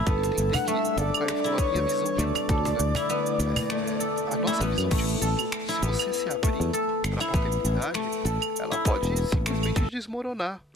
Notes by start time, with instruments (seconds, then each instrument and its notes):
Already playing: guzheng A3 E4 A4
0.06 fretless electric bass G1, ambient pad G3 D4 A4, guzheng B3, soft synth lead A4, kick, shaker
0.23 cajon slap, shaker
0.38 fretless electric bass G1, shaker
0.53 soft synth lead F#5, cajon bass, cajon slap, claves, shaker
0.67 guzheng A3, soft synth lead E5, shaker
0.85 shaker
0.97 fretless electric bass G1, guzheng A4, soft synth lead D5, cajon slap, shaker
1.14 claves, shaker
1.28 finger snap, shaker
1.44 guzheng E4, shaker
1.58 guzheng B3, soft synth lead C#5, kick, shaker
1.75 fretless electric bass D2, shaker
1.89 shaker
2.06 shaker
2.18 fretless electric bass D2, guzheng A3, soft synth lead D5, shaker
2.35 cajon slap, claves, shaker
2.49 fretless electric bass D2, ambient pad D3 A3 E4, guzheng A4, kick, shaker
2.65 cajon bass, cajon slap, shaker
2.79 fretless electric bass D2, shaker
2.95 guzheng E4, cajon bass, cajon slap, claves, shaker
3.10 guzheng B3, shaker
3.26 shaker
3.39 fretless electric bass D2, cajon slap, shaker
3.56 cajon bass, claves, shaker
3.70 guzheng A3, finger snap, swell, shaker
3.87 shaker
4.00 guzheng A4, shaker
4.18 shaker
4.31 shaker
4.47 guzheng E4, shaker
4.60 fretless electric bass A1, guzheng B3, shaker
4.78 fretless electric bass F#2, claves, shaker
4.91 fretless electric bass A1, guzheng A3, kick, crash, shaker
5.09 shaker
5.21 fretless electric bass A1, guzheng A4, shaker
5.39 claves, shaker
5.52 finger snap, shaker
5.69 guzheng E4, shaker
5.82 fretless electric bass A1, guzheng B3, shaker
5.99 claves, shaker
6.14 shaker
6.31 shaker
6.43 guzheng A3, kick, shaker
6.60 fretless electric bass E2, shaker
6.73 guzheng A4, shaker
7.04 fretless electric bass G1, finger snap, shaker
7.20 guzheng E4, claves, shaker
7.34 fretless electric bass A1, guzheng B3, kick, shaker
7.52 shaker
7.65 fretless electric bass A1, shaker
7.82 shaker
7.94 guzheng A3, finger snap, shaker
8.12 shaker
8.25 fretless electric bass A1, guzheng A4, shaker
8.42 claves, shaker
8.56 shaker
8.71 guzheng E4, shaker
8.85 guzheng B3, kick, shaker
9.03 fretless electric bass E1, shaker
9.16 shaker
9.32 fretless electric bass A1, kick
9.46 guzheng A3, finger snap, shaker
9.63 claves, shaker
9.76 fretless electric bass G1, guzheng A4, kick, shaker